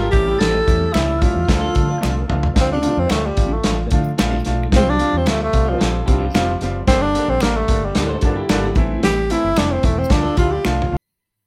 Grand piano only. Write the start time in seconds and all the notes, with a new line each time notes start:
0.11 G3 A3 C#4 E4
0.66 G3 A3 C#4 E4
0.93 G3 A3 C#4 E4
1.22 G3 A3 C#4 E4
1.47 F3 A3 D4 F4
1.74 F3 A3 D4 F4
2.01 F3 A3 D4 F4
2.28 F3 A3 D4 F4
2.55 F3 A3 D4 F4
2.82 F3 A3 D4 F4
3.09 F3 A3 D4 F4
3.37 F3 A3 D4 F4
3.63 F3 A3 D4 F4
3.91 F3 A3 D4 F4
4.18 F3 A3 D4 F4
4.46 F3 A3 D4 F4
4.72 F3 G3 C4 F4
4.99 F3 G3 C4 F4
5.25 F3 G3 C4 F4
5.53 F3 G3 C4 F4
5.80 F3 G3 C4 F4
6.07 F3 G3 C4 F4
6.34 F3 G3 C4 F4
6.62 F3 G3 C4 F4
6.88 D3 G3 A#3 D4
7.15 D3 G3 A#3 D4
7.42 D3 G3 A#3 D4
7.69 D3 G3 A#3 D4
7.96 D3 G3 A#3 D4
8.23 D3 G3 A#3 D4
8.49 D3 G3 A#3 D4
8.76 E3 A3 C4 E4
9.30 E3 A3 C4 E4
9.57 E3 A3 C4 E4
9.83 E3 A3 C4 E4
10.09 F3 A3 D4 F4
10.36 F3 A3 D4 F4
10.64 F3 A3 D4 F4
10.92 F3 A3 D4 F4